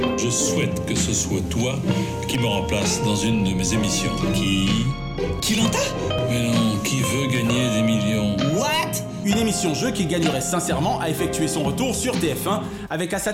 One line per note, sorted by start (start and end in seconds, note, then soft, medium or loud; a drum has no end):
0.00 0.21 F1 medium
0.00 1.90 C3 medium
0.00 0.47 F3 soft
0.00 1.85 F3 medium
0.00 1.91 G3 medium
0.00 0.48 G#3 medium
0.00 1.90 G#3 medium
0.00 1.87 G#3 medium
0.00 0.49 C4 medium
0.00 1.79 C4 medium
0.00 0.02 F4 medium
0.00 1.80 F4 medium
0.00 0.02 G4 medium
0.00 0.48 G4 medium
0.00 1.80 G4 medium
0.00 1.80 C5 medium
0.00 1.86 C5 medium
0.00 floor tom medium
0.48 1.85 G#1 medium
0.48 0.95 F3 medium
0.48 0.96 G#3 medium
0.48 0.96 C4 medium
0.48 0.96 G4 medium
0.72 floor tom medium
0.95 1.42 F2 medium
0.95 1.42 C3 medium
0.95 1.41 F3 medium
0.95 1.42 G#3 medium
0.95 1.43 C4 loud
0.95 1.43 G4 loud
0.95 snare loud
1.42 1.65 F3 medium
1.42 1.66 G#3 medium
1.42 1.66 C4 medium
1.42 1.64 G4 medium
1.65 1.87 F3 soft
1.65 1.89 G#3 soft
1.65 1.89 C4 soft
1.65 1.89 G4 medium
1.88 3.24 A#1 loud
1.88 2.11 A#2 medium
1.88 3.24 A#2 medium
1.88 5.57 C#3 medium
1.88 3.24 F3 medium
1.88 2.12 F3 medium
1.88 5.57 A#3 medium
1.88 2.12 A#3 medium
1.88 3.65 C#4 medium
1.88 2.11 C#4 medium
1.88 5.57 F4 medium
1.88 3.66 F4 medium
1.88 2.10 F4 medium
1.88 3.66 A#4 medium
1.88 2.37 A#4 medium
1.88 kick loud
1.88 floor tom loud
2.11 2.34 A#3 medium
2.11 2.36 C#4 medium
2.11 2.35 F4 medium
2.34 2.80 F3 medium
2.34 2.81 A#3 medium
2.34 2.81 C#4 medium
2.34 2.82 F4 medium
2.34 2.83 A#4 medium
2.58 floor tom medium
2.81 3.28 A#2 medium
2.81 3.26 F3 medium
2.81 3.27 A#3 medium
2.81 3.28 C#4 medium
2.81 3.29 F4 medium
2.81 4.31 A#4 medium
2.81 snare loud
3.27 4.17 A#1 loud
3.27 3.51 F3 medium
3.27 3.52 A#3 medium
3.27 3.51 C#4 medium
3.27 3.49 F4 medium
3.27 floor tom medium
3.51 4.20 A#3 soft
3.51 4.22 C#4 medium
3.51 4.21 F4 medium
3.68 3.75 C6 medium
3.74 5.51 C#4 medium
3.74 5.52 F4 medium
3.74 5.52 C#5 medium
3.74 4.21 C#6 medium
3.74 floor tom medium
4.20 4.64 A#1 medium
4.20 4.66 F3 medium
4.20 4.66 A#3 medium
4.20 4.67 C#4 medium
4.20 4.68 F4 medium
4.20 4.67 D#6 loud
4.20 kick loud
4.31 5.12 G#4 medium
4.44 floor tom medium
4.66 5.12 C#2 loud
4.66 5.14 A#2 medium
4.66 5.11 F3 loud
4.66 5.12 A#3 loud
4.66 5.13 C#4 medium
4.66 5.14 F4 loud
4.66 5.37 C#6 medium
4.66 snare loud
5.12 5.58 G1 medium
5.12 5.37 F3 medium
5.12 5.37 A#3 medium
5.12 5.36 C#4 medium
5.12 5.35 F4 medium
5.36 5.61 A#3 soft
5.36 5.61 C#4 soft
5.36 5.60 F4 medium
5.60 6.96 G#1 loud
5.60 5.84 G#2 medium
5.60 6.96 G#2 medium
5.60 7.37 C3 medium
5.60 9.27 C3 medium
5.60 5.84 D#3 loud
5.60 6.96 D#3 medium
5.60 5.84 F3 medium
5.60 7.36 G#3 medium
5.60 5.83 G#3 medium
5.60 12.88 G#3 medium
5.60 5.83 C4 loud
5.60 7.37 D#4 medium
5.60 7.37 F4 medium
5.60 9.27 F4 medium
5.60 5.82 F4 loud
5.60 7.37 D#5 medium
5.60 kick loud
5.60 floor tom loud
5.65 6.06 C5 medium
5.83 6.04 F3 medium
5.83 6.05 G#3 medium
5.83 6.06 C4 medium
5.83 6.07 F4 medium
6.06 6.52 F3 medium
6.06 6.52 G#3 medium
6.06 6.54 C4 medium
6.06 6.53 F4 medium
6.10 6.56 D#5 medium
6.30 floor tom medium
6.53 6.99 G#2 medium
6.53 7.00 D#3 medium
6.53 6.97 F3 medium
6.53 6.98 G#3 medium
6.53 7.00 F4 medium
6.53 7.03 C#5 medium
6.53 snare loud
6.98 7.65 G#1 loud
6.98 7.22 F3 medium
6.98 7.22 G#3 medium
6.98 7.21 C4 medium
6.98 7.20 F4 medium
6.98 kick loud
6.98 floor tom medium
7.04 7.49 C5 medium
7.21 7.89 F3 medium
7.21 7.90 G#3 medium
7.21 7.91 C4 medium
7.21 7.91 F4 medium
7.45 9.21 G#3 medium
7.45 9.22 C4 medium
7.45 9.22 D#4 medium
7.45 9.22 F4 medium
7.45 9.22 A#4 medium
7.45 floor tom medium
7.50 8.40 D#5 loud
7.90 9.27 C2 medium
7.90 8.37 F3 medium
7.90 8.37 G#3 medium
7.90 8.37 C4 medium
7.90 8.38 F4 medium
8.15 floor tom medium
8.37 8.84 G#2 medium
8.37 8.84 D#3 medium
8.37 8.82 F3 medium
8.37 8.83 G#3 loud
8.37 8.84 C4 loud
8.37 8.84 F4 loud
8.37 snare loud
8.41 9.32 D#5 loud
8.83 9.07 F3 medium
8.83 9.06 G#3 medium
8.83 9.05 C4 medium
8.83 9.05 F4 medium
9.06 9.28 F3 soft
9.06 9.29 G#3 soft
9.06 9.29 C4 medium
9.06 9.30 F4 medium
9.28 10.66 F1 loud
9.28 9.53 F2 medium
9.28 9.53 C3 medium
9.28 10.67 C3 medium
9.28 9.53 F3 medium
9.28 12.88 F3 medium
9.28 9.53 G#3 medium
9.28 11.08 G#3 medium
9.28 9.52 C4 medium
9.28 11.08 C4 medium
9.28 11.09 F4 medium
9.28 12.88 G4 medium
9.28 9.51 G4 medium
9.28 11.09 G4 medium
9.28 kick loud
9.28 floor tom loud
9.32 11.09 C5 medium
9.32 10.21 F5 loud
9.52 9.74 F3 soft
9.52 9.75 G#3 medium
9.52 9.76 C4 medium
9.52 9.76 G4 medium
9.75 10.22 F3 medium
9.75 10.22 G#3 medium
9.75 10.22 C4 medium
9.75 10.23 G4 medium
10.00 floor tom medium
10.22 10.70 F2 medium
10.22 10.70 C3 medium
10.22 10.67 F3 medium
10.22 10.68 G#3 medium
10.22 10.69 C4 medium
10.22 10.70 G4 loud
10.22 snare loud
10.26 12.58 F5 medium
10.68 11.61 F1 medium
10.68 10.93 F3 medium
10.68 10.93 G#3 medium
10.68 10.93 C4 medium
10.68 10.92 G4 medium
10.68 kick medium
10.68 floor tom medium
10.93 11.63 F3 soft
10.93 11.64 G#3 medium
10.93 11.65 C4 medium
10.93 11.65 G4 medium
11.17 12.88 G#3 medium
11.17 12.88 C4 medium
11.17 12.88 F4 medium
11.17 12.88 G4 medium
11.17 12.88 C5 medium
11.17 floor tom medium
11.64 12.10 F1 loud
11.64 12.12 F3 medium
11.64 12.13 G#3 medium
11.64 12.13 C4 medium
11.64 12.13 G4 medium
11.64 kick medium
11.89 floor tom medium
12.13 12.58 G#1 loud
12.13 12.61 F2 medium
12.13 12.61 C3 loud
12.13 12.59 F3 medium
12.13 12.60 G#3 medium
12.13 12.61 C4 loud
12.13 12.62 G4 loud
12.13 snare loud
12.60 12.88 G1 medium
12.60 12.84 F3 medium
12.60 12.84 G#3 medium
12.60 12.84 C4 medium
12.60 12.82 G4 medium
12.83 12.88 G4 medium